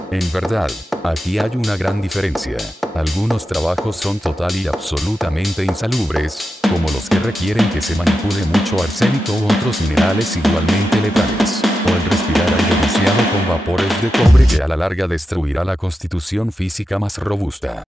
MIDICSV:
0, 0, Header, 1, 3, 480
1, 0, Start_track
1, 0, Tempo, 476190
1, 932, Time_signature, 4, 2, 24, 8
1, 14717, End_track
2, 0, Start_track
2, 0, Title_t, "Shekere"
2, 14373, Note_on_c, 9, 82, 39
2, 14474, Note_off_c, 9, 82, 0
2, 14604, Note_on_c, 9, 82, 86
2, 14705, Note_off_c, 9, 82, 0
2, 14717, End_track
3, 0, Start_track
3, 0, Title_t, "Drums"
3, 211, Note_on_c, 9, 46, 107
3, 312, Note_off_c, 9, 46, 0
3, 451, Note_on_c, 9, 36, 107
3, 552, Note_off_c, 9, 36, 0
3, 691, Note_on_c, 9, 46, 105
3, 792, Note_off_c, 9, 46, 0
3, 931, Note_on_c, 9, 36, 127
3, 1032, Note_off_c, 9, 36, 0
3, 1172, Note_on_c, 9, 46, 107
3, 1273, Note_off_c, 9, 46, 0
3, 1412, Note_on_c, 9, 36, 111
3, 1512, Note_off_c, 9, 36, 0
3, 1651, Note_on_c, 9, 46, 106
3, 1752, Note_off_c, 9, 46, 0
3, 1892, Note_on_c, 9, 36, 123
3, 1993, Note_off_c, 9, 36, 0
3, 2131, Note_on_c, 9, 46, 114
3, 2232, Note_off_c, 9, 46, 0
3, 2372, Note_on_c, 9, 36, 104
3, 2473, Note_off_c, 9, 36, 0
3, 2611, Note_on_c, 9, 46, 107
3, 2712, Note_off_c, 9, 46, 0
3, 2852, Note_on_c, 9, 36, 127
3, 2953, Note_off_c, 9, 36, 0
3, 3091, Note_on_c, 9, 46, 109
3, 3192, Note_off_c, 9, 46, 0
3, 3331, Note_on_c, 9, 36, 112
3, 3432, Note_off_c, 9, 36, 0
3, 3571, Note_on_c, 9, 46, 111
3, 3671, Note_off_c, 9, 46, 0
3, 3812, Note_on_c, 9, 36, 127
3, 3912, Note_off_c, 9, 36, 0
3, 4050, Note_on_c, 9, 46, 115
3, 4151, Note_off_c, 9, 46, 0
3, 4291, Note_on_c, 9, 36, 108
3, 4392, Note_off_c, 9, 36, 0
3, 4530, Note_on_c, 9, 46, 107
3, 4631, Note_off_c, 9, 46, 0
3, 4771, Note_on_c, 9, 36, 127
3, 4872, Note_off_c, 9, 36, 0
3, 5010, Note_on_c, 9, 46, 107
3, 5111, Note_off_c, 9, 46, 0
3, 5251, Note_on_c, 9, 36, 106
3, 5352, Note_off_c, 9, 36, 0
3, 5491, Note_on_c, 9, 46, 114
3, 5591, Note_off_c, 9, 46, 0
3, 5731, Note_on_c, 9, 36, 122
3, 5831, Note_off_c, 9, 36, 0
3, 5970, Note_on_c, 9, 46, 115
3, 6071, Note_off_c, 9, 46, 0
3, 6211, Note_on_c, 9, 36, 112
3, 6312, Note_off_c, 9, 36, 0
3, 6451, Note_on_c, 9, 46, 110
3, 6552, Note_off_c, 9, 46, 0
3, 6691, Note_on_c, 9, 36, 125
3, 6692, Note_on_c, 9, 38, 50
3, 6692, Note_on_c, 9, 42, 90
3, 6792, Note_off_c, 9, 36, 0
3, 6792, Note_off_c, 9, 38, 0
3, 6792, Note_off_c, 9, 42, 0
3, 6814, Note_on_c, 9, 42, 39
3, 6915, Note_off_c, 9, 42, 0
3, 6931, Note_on_c, 9, 46, 102
3, 7032, Note_off_c, 9, 46, 0
3, 7053, Note_on_c, 9, 42, 37
3, 7154, Note_off_c, 9, 42, 0
3, 7171, Note_on_c, 9, 36, 105
3, 7171, Note_on_c, 9, 38, 49
3, 7171, Note_on_c, 9, 42, 87
3, 7272, Note_off_c, 9, 36, 0
3, 7272, Note_off_c, 9, 38, 0
3, 7272, Note_off_c, 9, 42, 0
3, 7294, Note_on_c, 9, 42, 38
3, 7394, Note_off_c, 9, 42, 0
3, 7411, Note_on_c, 9, 46, 108
3, 7512, Note_off_c, 9, 46, 0
3, 7533, Note_on_c, 9, 42, 40
3, 7634, Note_off_c, 9, 42, 0
3, 7651, Note_on_c, 9, 36, 120
3, 7652, Note_on_c, 9, 38, 54
3, 7652, Note_on_c, 9, 42, 86
3, 7752, Note_off_c, 9, 36, 0
3, 7753, Note_off_c, 9, 38, 0
3, 7753, Note_off_c, 9, 42, 0
3, 7774, Note_on_c, 9, 42, 39
3, 7875, Note_off_c, 9, 42, 0
3, 7891, Note_on_c, 9, 46, 107
3, 7992, Note_off_c, 9, 46, 0
3, 8015, Note_on_c, 9, 42, 37
3, 8116, Note_off_c, 9, 42, 0
3, 8131, Note_on_c, 9, 36, 104
3, 8132, Note_on_c, 9, 38, 59
3, 8132, Note_on_c, 9, 42, 91
3, 8232, Note_off_c, 9, 36, 0
3, 8233, Note_off_c, 9, 38, 0
3, 8233, Note_off_c, 9, 42, 0
3, 8255, Note_on_c, 9, 42, 38
3, 8356, Note_off_c, 9, 42, 0
3, 8372, Note_on_c, 9, 46, 110
3, 8473, Note_off_c, 9, 46, 0
3, 8494, Note_on_c, 9, 42, 39
3, 8595, Note_off_c, 9, 42, 0
3, 8611, Note_on_c, 9, 36, 123
3, 8611, Note_on_c, 9, 38, 61
3, 8611, Note_on_c, 9, 42, 95
3, 8712, Note_off_c, 9, 36, 0
3, 8712, Note_off_c, 9, 38, 0
3, 8712, Note_off_c, 9, 42, 0
3, 8735, Note_on_c, 9, 42, 41
3, 8836, Note_off_c, 9, 42, 0
3, 8852, Note_on_c, 9, 46, 103
3, 8953, Note_off_c, 9, 46, 0
3, 8974, Note_on_c, 9, 42, 39
3, 9075, Note_off_c, 9, 42, 0
3, 9091, Note_on_c, 9, 36, 105
3, 9092, Note_on_c, 9, 38, 61
3, 9092, Note_on_c, 9, 42, 87
3, 9192, Note_off_c, 9, 36, 0
3, 9193, Note_off_c, 9, 38, 0
3, 9193, Note_off_c, 9, 42, 0
3, 9215, Note_on_c, 9, 42, 39
3, 9316, Note_off_c, 9, 42, 0
3, 9332, Note_on_c, 9, 46, 102
3, 9433, Note_off_c, 9, 46, 0
3, 9455, Note_on_c, 9, 42, 40
3, 9556, Note_off_c, 9, 42, 0
3, 9571, Note_on_c, 9, 36, 114
3, 9572, Note_on_c, 9, 38, 64
3, 9572, Note_on_c, 9, 42, 89
3, 9672, Note_off_c, 9, 36, 0
3, 9673, Note_off_c, 9, 38, 0
3, 9673, Note_off_c, 9, 42, 0
3, 9694, Note_on_c, 9, 42, 40
3, 9795, Note_off_c, 9, 42, 0
3, 9811, Note_on_c, 9, 46, 105
3, 9912, Note_off_c, 9, 46, 0
3, 9935, Note_on_c, 9, 42, 38
3, 10035, Note_off_c, 9, 42, 0
3, 10051, Note_on_c, 9, 36, 100
3, 10052, Note_on_c, 9, 38, 71
3, 10052, Note_on_c, 9, 42, 93
3, 10152, Note_off_c, 9, 36, 0
3, 10153, Note_off_c, 9, 38, 0
3, 10153, Note_off_c, 9, 42, 0
3, 10174, Note_on_c, 9, 42, 40
3, 10275, Note_off_c, 9, 42, 0
3, 10291, Note_on_c, 9, 46, 104
3, 10392, Note_off_c, 9, 46, 0
3, 10413, Note_on_c, 9, 42, 41
3, 10514, Note_off_c, 9, 42, 0
3, 10531, Note_on_c, 9, 36, 120
3, 10531, Note_on_c, 9, 38, 77
3, 10531, Note_on_c, 9, 42, 102
3, 10631, Note_off_c, 9, 38, 0
3, 10631, Note_off_c, 9, 42, 0
3, 10632, Note_off_c, 9, 36, 0
3, 10654, Note_on_c, 9, 42, 43
3, 10755, Note_off_c, 9, 42, 0
3, 10771, Note_on_c, 9, 38, 77
3, 10771, Note_on_c, 9, 46, 99
3, 10872, Note_off_c, 9, 38, 0
3, 10872, Note_off_c, 9, 46, 0
3, 10894, Note_on_c, 9, 42, 41
3, 10995, Note_off_c, 9, 42, 0
3, 11010, Note_on_c, 9, 38, 79
3, 11010, Note_on_c, 9, 42, 92
3, 11011, Note_on_c, 9, 36, 105
3, 11111, Note_off_c, 9, 38, 0
3, 11111, Note_off_c, 9, 42, 0
3, 11112, Note_off_c, 9, 36, 0
3, 11133, Note_on_c, 9, 42, 41
3, 11234, Note_off_c, 9, 42, 0
3, 11250, Note_on_c, 9, 38, 80
3, 11250, Note_on_c, 9, 46, 104
3, 11351, Note_off_c, 9, 38, 0
3, 11351, Note_off_c, 9, 46, 0
3, 11374, Note_on_c, 9, 42, 41
3, 11475, Note_off_c, 9, 42, 0
3, 11490, Note_on_c, 9, 38, 83
3, 11490, Note_on_c, 9, 42, 92
3, 11491, Note_on_c, 9, 36, 112
3, 11591, Note_off_c, 9, 38, 0
3, 11591, Note_off_c, 9, 42, 0
3, 11592, Note_off_c, 9, 36, 0
3, 11614, Note_on_c, 9, 42, 42
3, 11714, Note_off_c, 9, 42, 0
3, 11731, Note_on_c, 9, 38, 91
3, 11731, Note_on_c, 9, 46, 108
3, 11832, Note_off_c, 9, 38, 0
3, 11832, Note_off_c, 9, 46, 0
3, 11853, Note_on_c, 9, 42, 39
3, 11954, Note_off_c, 9, 42, 0
3, 11971, Note_on_c, 9, 36, 97
3, 11971, Note_on_c, 9, 38, 93
3, 11971, Note_on_c, 9, 42, 98
3, 12072, Note_off_c, 9, 36, 0
3, 12072, Note_off_c, 9, 38, 0
3, 12072, Note_off_c, 9, 42, 0
3, 12094, Note_on_c, 9, 42, 43
3, 12195, Note_off_c, 9, 42, 0
3, 12211, Note_on_c, 9, 38, 87
3, 12211, Note_on_c, 9, 46, 103
3, 12312, Note_off_c, 9, 38, 0
3, 12312, Note_off_c, 9, 46, 0
3, 12334, Note_on_c, 9, 42, 42
3, 12435, Note_off_c, 9, 42, 0
3, 12451, Note_on_c, 9, 36, 122
3, 12451, Note_on_c, 9, 38, 94
3, 12451, Note_on_c, 9, 42, 103
3, 12552, Note_off_c, 9, 36, 0
3, 12552, Note_off_c, 9, 38, 0
3, 12552, Note_off_c, 9, 42, 0
3, 12574, Note_on_c, 9, 38, 87
3, 12574, Note_on_c, 9, 42, 45
3, 12675, Note_off_c, 9, 38, 0
3, 12675, Note_off_c, 9, 42, 0
3, 12691, Note_on_c, 9, 38, 94
3, 12691, Note_on_c, 9, 46, 107
3, 12792, Note_off_c, 9, 38, 0
3, 12792, Note_off_c, 9, 46, 0
3, 12814, Note_on_c, 9, 38, 83
3, 12814, Note_on_c, 9, 42, 44
3, 12915, Note_off_c, 9, 38, 0
3, 12915, Note_off_c, 9, 42, 0
3, 12931, Note_on_c, 9, 36, 108
3, 12931, Note_on_c, 9, 38, 98
3, 12931, Note_on_c, 9, 42, 97
3, 13032, Note_off_c, 9, 36, 0
3, 13032, Note_off_c, 9, 38, 0
3, 13032, Note_off_c, 9, 42, 0
3, 13054, Note_on_c, 9, 38, 86
3, 13054, Note_on_c, 9, 42, 43
3, 13154, Note_off_c, 9, 38, 0
3, 13154, Note_off_c, 9, 42, 0
3, 13171, Note_on_c, 9, 38, 103
3, 13171, Note_on_c, 9, 46, 106
3, 13271, Note_off_c, 9, 38, 0
3, 13271, Note_off_c, 9, 46, 0
3, 13294, Note_on_c, 9, 38, 91
3, 13294, Note_on_c, 9, 42, 44
3, 13394, Note_off_c, 9, 38, 0
3, 13394, Note_off_c, 9, 42, 0
3, 13892, Note_on_c, 9, 38, 62
3, 13992, Note_off_c, 9, 38, 0
3, 14014, Note_on_c, 9, 38, 63
3, 14115, Note_off_c, 9, 38, 0
3, 14254, Note_on_c, 9, 38, 88
3, 14355, Note_off_c, 9, 38, 0
3, 14372, Note_on_c, 9, 42, 72
3, 14372, Note_on_c, 9, 49, 108
3, 14373, Note_on_c, 9, 36, 127
3, 14472, Note_off_c, 9, 42, 0
3, 14472, Note_off_c, 9, 49, 0
3, 14473, Note_off_c, 9, 36, 0
3, 14494, Note_on_c, 9, 42, 43
3, 14595, Note_off_c, 9, 42, 0
3, 14611, Note_on_c, 9, 46, 107
3, 14712, Note_off_c, 9, 46, 0
3, 14717, End_track
0, 0, End_of_file